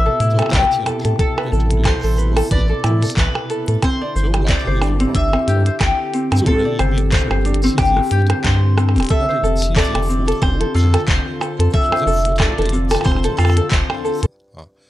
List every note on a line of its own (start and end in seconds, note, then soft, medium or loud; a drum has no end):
0.00 3.83 B2 medium
0.00 3.83 C3 medium
0.00 9.10 E4 medium
0.00 0.68 G4 medium
0.00 5.95 A4 medium
0.00 0.55 E5 loud
0.06 0.19 A4 medium
0.20 0.42 A2 medium
0.20 0.38 E4 medium
0.20 closed hi-hat soft
0.20 shaker medium
0.39 0.47 A4 medium
0.39 closed hi-hat soft
0.39 percussion blips medium
0.39 shaker soft
0.42 percussion blips medium
0.46 percussion blips soft
0.49 0.64 A1 medium
0.49 clap medium
0.49 closed hi-hat soft
0.49 percussion blips soft
0.53 1.16 G4 medium
0.53 kick loud
0.53 percussion blips soft
0.53 shaker soft
0.58 percussion blips soft
0.63 percussion blips soft
0.67 percussion blips soft
0.86 1.03 A4 medium
0.86 closed hi-hat soft
0.86 percussion blips medium
0.86 shaker medium
1.05 1.14 A2 medium
1.05 1.18 A4 medium
1.05 closed hi-hat soft
1.05 shaker soft
1.19 1.36 A4 medium
1.19 1.81 A4 medium
1.19 kick medium
1.19 closed hi-hat soft
1.19 shaker soft
1.37 1.51 B4 medium
1.37 percussion blips medium
1.52 1.92 A1 loud
1.52 1.70 A4 medium
1.52 shaker medium
1.71 closed hi-hat soft
1.71 shaker soft
1.85 2.02 A4 medium
1.85 2.48 C5 medium
1.85 kick medium
1.85 clap medium
1.85 closed hi-hat medium
1.85 percussion blips medium
1.85 shaker soft
2.03 2.42 A1 medium
2.03 2.17 A4 medium
2.18 2.35 B4 medium
2.18 shaker medium
2.36 2.49 A4 loud
2.36 closed hi-hat soft
2.36 percussion blips medium
2.36 shaker soft
2.51 2.73 A1 medium
2.51 2.68 B4 medium
2.51 3.17 D5 loud
2.51 kick medium
2.51 closed hi-hat soft
2.51 shaker soft
2.69 2.82 A4 medium
2.84 3.06 A2 medium
2.84 3.01 E4 medium
2.84 closed hi-hat soft
2.84 percussion blips medium
2.84 shaker medium
3.03 3.11 A4 medium
3.03 closed hi-hat soft
3.03 shaker soft
3.10 closed hi-hat soft
3.17 3.28 A1 medium
3.17 3.79 B4 medium
3.17 kick medium
3.17 clap medium
3.17 shaker soft
3.35 percussion blips medium
3.50 3.67 A4 medium
3.50 closed hi-hat soft
3.50 shaker medium
3.68 3.77 A2 medium
3.68 3.82 A4 medium
3.68 closed hi-hat soft
3.68 shaker soft
3.83 14.26 D3 medium
3.83 4.00 C4 medium
3.83 4.49 C5 medium
3.83 kick medium
3.83 closed hi-hat medium
3.83 percussion blips medium
3.83 shaker soft
4.01 4.14 D5 medium
4.16 4.56 G1 loud
4.16 10.71 G4 medium
4.16 4.33 C5 medium
4.16 shaker medium
4.34 14.26 C4 medium
4.34 closed hi-hat soft
4.34 percussion blips medium
4.34 shaker soft
4.49 4.65 C5 medium
4.49 5.15 D5 medium
4.49 kick medium
4.49 clap loud
4.49 closed hi-hat soft
4.49 shaker soft
4.67 5.06 G1 medium
4.67 4.80 C5 medium
4.82 4.98 D4 medium
4.82 percussion blips medium
4.82 shaker medium
5.00 5.13 C4 medium
5.00 closed hi-hat soft
5.00 shaker soft
5.15 5.37 G1 medium
5.15 5.31 D4 medium
5.15 5.77 E5 medium
5.15 kick medium
5.15 closed hi-hat medium
5.15 shaker soft
5.33 5.46 C4 medium
5.33 percussion blips medium
5.48 5.69 G2 medium
5.48 5.65 G4 medium
5.48 closed hi-hat medium
5.48 shaker medium
5.66 5.74 C5 medium
5.66 closed hi-hat soft
5.66 shaker soft
5.81 5.92 G1 medium
5.81 6.46 G4 medium
5.81 kick loud
5.81 clap medium
5.81 closed hi-hat medium
5.81 percussion blips medium
5.81 shaker soft
6.14 6.30 C4 medium
6.14 closed hi-hat soft
6.14 shaker medium
6.32 6.41 G2 medium
6.32 6.45 C4 medium
6.32 closed hi-hat soft
6.32 percussion blips medium
6.32 shaker soft
6.46 6.63 C4 medium
6.46 7.78 A4 medium
6.46 kick medium
6.46 closed hi-hat medium
6.46 shaker soft
6.65 6.78 D5 medium
6.79 7.20 G1 loud
6.79 6.97 C5 medium
6.79 closed hi-hat soft
6.79 percussion blips medium
6.79 shaker medium
6.98 closed hi-hat soft
6.98 shaker soft
7.12 7.29 C5 medium
7.12 kick loud
7.12 clap medium
7.12 closed hi-hat medium
7.12 shaker soft
7.30 7.69 G1 medium
7.30 7.44 C5 medium
7.30 percussion blips medium
7.45 7.62 D4 medium
7.45 closed hi-hat soft
7.45 shaker medium
7.54 closed hi-hat soft
7.64 7.77 C4 loud
7.64 shaker soft
7.78 8.00 G1 medium
7.78 7.95 D4 medium
7.78 8.74 G4 medium
7.78 kick medium
7.78 cross-stick medium
7.78 closed hi-hat medium
7.78 percussion blips medium
7.78 shaker soft
7.97 8.10 C4 medium
7.97 cross-stick medium
8.11 8.33 G2 medium
8.11 8.29 G4 loud
8.11 closed hi-hat medium
8.11 shaker medium
8.30 8.38 C5 medium
8.30 cross-stick medium
8.30 closed hi-hat soft
8.30 percussion blips medium
8.44 8.97 G2 loud
8.44 9.10 C5 medium
8.44 kick loud
8.44 cross-stick medium
8.44 clap loud
8.44 closed hi-hat medium
8.44 shaker soft
8.77 8.94 C4 medium
8.77 cross-stick medium
8.77 percussion blips medium
8.77 shaker medium
8.89 percussion blips medium
8.96 9.05 D1 loud
8.96 9.10 C4 medium
8.96 closed hi-hat soft
8.96 shaker soft
8.98 closed hi-hat soft
8.98 percussion blips medium
9.00 closed hi-hat soft
9.03 closed hi-hat soft
9.05 closed hi-hat soft
9.07 closed hi-hat soft
9.09 9.27 A4 medium
9.09 9.72 E5 medium
9.09 kick loud
9.09 closed hi-hat soft
9.09 shaker soft
9.29 9.42 C5 medium
9.43 9.83 F1 loud
9.43 9.61 A4 medium
9.43 shaker medium
9.62 closed hi-hat soft
9.62 shaker soft
9.71 14.26 F4 medium
9.76 9.93 A4 medium
9.76 10.41 D5 medium
9.76 kick loud
9.76 clap loud
9.76 shaker soft
9.94 10.33 F1 medium
9.94 10.08 A4 medium
9.94 closed hi-hat soft
9.94 percussion blips medium
10.09 10.26 C4 medium
10.09 shaker medium
10.28 10.41 A4 loud
10.28 closed hi-hat medium
10.28 shaker soft
10.42 10.64 F1 medium
10.42 10.59 C4 medium
10.42 10.74 C5 loud
10.42 kick loud
10.42 percussion blips medium
10.42 shaker soft
10.60 10.74 A4 medium
10.60 closed hi-hat soft
10.74 10.97 F2 medium
10.74 10.93 F4 medium
10.74 11.05 A4 medium
10.74 shaker medium
10.93 11.02 A4 medium
10.93 closed hi-hat medium
10.93 percussion blips medium
10.93 shaker soft
11.07 11.19 F1 medium
11.07 11.73 C5 medium
11.07 kick loud
11.07 clap loud
11.07 shaker soft
11.19 14.26 A4 medium
11.41 11.57 A4 medium
11.41 percussion blips medium
11.41 shaker medium
11.59 11.68 F2 medium
11.59 11.73 A4 medium
11.59 closed hi-hat medium
11.59 shaker soft
11.64 shaker soft
11.70 11.91 A4 medium
11.70 12.38 E5 medium
11.70 kick loud
11.70 shaker soft
11.75 shaker soft
11.81 shaker soft
11.85 shaker soft
11.92 12.06 C5 medium
11.92 percussion blips medium
12.06 12.47 F1 loud
12.06 12.24 A4 medium
12.06 shaker medium
12.25 closed hi-hat medium
12.25 shaker soft
12.38 12.56 A4 medium
12.38 13.04 D5 medium
12.38 kick loud
12.38 clap loud
12.38 percussion blips medium
12.38 shaker soft
12.58 12.97 F1 medium
12.58 12.71 A4 medium
12.58 closed hi-hat soft
12.62 closed hi-hat soft
12.66 closed hi-hat soft
12.69 12.89 C4 medium
12.69 closed hi-hat soft
12.69 shaker medium
12.91 13.04 A4 loud
12.91 closed hi-hat medium
12.91 percussion blips medium
12.91 shaker soft
12.95 percussion blips medium
13.01 13.37 C5 medium
13.01 percussion blips soft
13.05 13.28 F1 loud
13.05 13.22 C4 medium
13.05 kick loud
13.05 percussion blips soft
13.05 shaker soft
13.12 percussion blips soft
13.16 percussion blips soft
13.24 13.37 A4 medium
13.24 closed hi-hat soft
13.37 13.61 F2 medium
13.37 13.56 F4 loud
13.37 13.70 A4 medium
13.37 percussion blips medium
13.37 shaker medium
13.45 percussion blips medium
13.50 percussion blips soft
13.57 13.65 A4 medium
13.57 closed hi-hat medium
13.57 shaker soft
13.70 13.83 F1 medium
13.70 14.26 C5 medium
13.70 kick loud
13.70 clap loud
13.70 shaker soft
13.90 percussion blips medium
14.04 14.21 A4 medium
14.04 shaker medium
14.23 14.26 F2 medium
14.23 14.26 A4 medium
14.23 closed hi-hat medium